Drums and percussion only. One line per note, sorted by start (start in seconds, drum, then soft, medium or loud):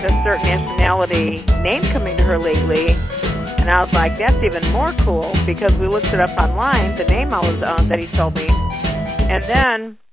0.08 kick loud
0.08 snare soft
0.31 snare soft
0.38 snare soft
0.43 snare loud
0.43 hi-hat pedal medium
0.66 snare soft
0.78 kick loud
0.78 snare soft
1.00 snare soft
1.06 snare soft
1.13 snare loud
1.13 hi-hat pedal medium
1.35 snare soft
1.47 kick loud
1.47 snare soft
1.70 snare soft
1.76 snare soft
1.83 snare loud
1.83 hi-hat pedal medium
2.06 snare soft
2.19 kick loud
2.19 snare soft
2.41 snare soft
2.47 snare soft
2.53 snare medium
2.53 hi-hat pedal medium
2.75 snare medium
2.88 kick loud
2.88 snare soft
2.88 crash loud
3.11 snare soft
3.17 snare soft
3.23 snare loud
3.23 hi-hat pedal medium
3.45 snare soft
3.58 kick loud
3.58 snare soft
3.81 snare soft
3.87 snare soft
3.92 snare loud
3.92 hi-hat pedal medium
4.15 snare soft
4.28 kick loud
4.28 snare soft
4.51 snare soft
4.57 snare soft
4.62 snare loud
4.62 hi-hat pedal medium
4.85 snare soft
4.98 kick loud
4.98 snare soft
5.21 snare soft
5.28 snare soft
5.34 snare loud
5.34 hi-hat pedal medium
5.56 snare soft
5.68 kick loud
5.68 snare soft
5.91 snare soft
5.97 snare soft
6.03 snare loud
6.03 hi-hat pedal medium
6.26 snare soft
6.39 kick loud
6.39 snare soft
6.61 snare soft
6.66 snare soft
6.73 snare loud
6.73 hi-hat pedal medium
6.95 snare soft
7.08 kick loud
7.08 snare soft
7.30 snare soft
7.37 snare soft
7.42 snare loud
7.42 hi-hat pedal medium
7.65 snare soft
7.78 kick loud
7.78 snare soft
8.00 snare soft
8.07 snare soft
8.13 snare medium
8.13 hi-hat pedal medium
8.35 snare medium
8.48 kick loud
8.48 snare soft
8.71 snare soft
8.78 snare soft
8.84 snare loud
8.84 hi-hat pedal medium
9.07 snare soft
9.19 kick loud
9.19 snare soft
9.41 snare soft
9.48 snare soft
9.55 snare loud
9.55 hi-hat pedal medium